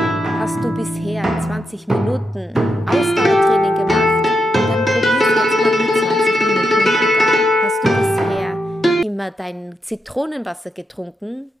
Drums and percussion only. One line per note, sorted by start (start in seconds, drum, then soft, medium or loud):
0.09 darbuka ka soft
0.25 darbuka tek medium
0.25 frame drum medium
0.92 darbuka ka soft
1.24 darbuka tek medium
1.24 frame drum medium
1.58 darbuka ka soft
1.74 darbuka ka soft
1.90 frame drum medium
1.90 darbuka dum medium
2.08 darbuka ka soft
2.56 frame drum medium
2.56 darbuka dum medium
2.74 darbuka ka soft
2.89 darbuka tek medium
2.89 frame drum medium
3.57 darbuka ka soft
3.73 darbuka ka soft
3.89 darbuka tek medium
3.89 frame drum medium
4.23 darbuka ka soft
4.39 darbuka ka soft
4.54 frame drum medium
4.54 darbuka dum medium
4.72 darbuka ka soft
7.85 frame drum medium
7.85 darbuka dum medium
8.02 darbuka ka soft
8.18 darbuka tek medium
8.18 frame drum medium
8.51 darbuka ka soft
8.68 darbuka ka soft